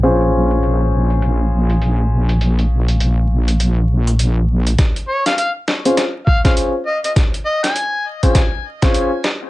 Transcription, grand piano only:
X:1
M:4/4
L:1/16
Q:"Swing 16ths" 1/4=101
K:Db
V:1 name="Grand piano"
[DFAc]16- | [DFAc]16 | z6 z [DFAc] z3 [DFAc]2 z3 | z6 z [DFAc] z3 [DFAc]2 z3 |]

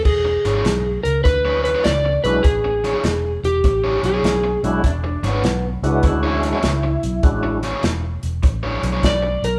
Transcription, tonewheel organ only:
X:1
M:4/4
L:1/8
Q:"Swing" 1/4=100
K:Emix
V:1 name="Tonewheel organ"
z6 z [G,CDEF] | z6 z [G,CDEF] | z3 [G,CDEF]3 z2 | [G,CDEF] z6 z |]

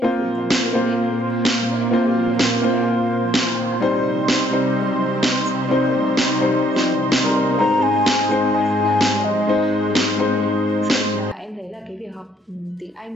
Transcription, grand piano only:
X:1
M:4/4
L:1/16
Q:1/4=127
K:Bbdor
V:1 name="Grand piano"
[B,CFc]6 [B,CFc]8- [B,CFc]2 | [B,CFc]6 [B,CFc]8- [B,CFc]2 | [G,CEc]6 [G,CEc]8- [G,CEc]2 | [G,CEc]6 [G,CEc]6- [G,CEc] [G,CEB]3 |
[A,CEc]6 [A,CEc]8- [A,CEc]2 | [A,CEc]6 [A,CEc]8- [A,CEc]2 |]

